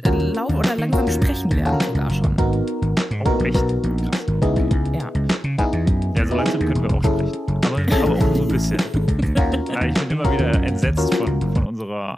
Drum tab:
HH |xxxxxxxxxxxxxxxx|xxxxxxxxxxxxxxxx|xxxxxxxxxxxxxxxx|xxxxxxxxxxxxxxxx|
CP |----x-------x---|----x-------x---|----x-------x---|----x-------x---|
SD |----o-------o---|----o-------o---|----o-------o---|----o-------o---|
BD |o-----o-o-o----o|o-----o-o-----oo|o-----o-o-o----o|o-----o-o-----oo|

HH |xxxxxxxxxxxxxxxx|
CP |----x-------x---|
SD |----o-------o---|
BD |o-----o-o-o----o|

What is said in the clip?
äh, lau oder langsam sprechen lernen sogar schon. Oh, echt? Krass. Okay. Ja. Ja. Ja, so langsam können wir auch sprechen. Aber, aber auch nur so ein bisschen. ja, ich bin immer wieder entsetzt von, von unserer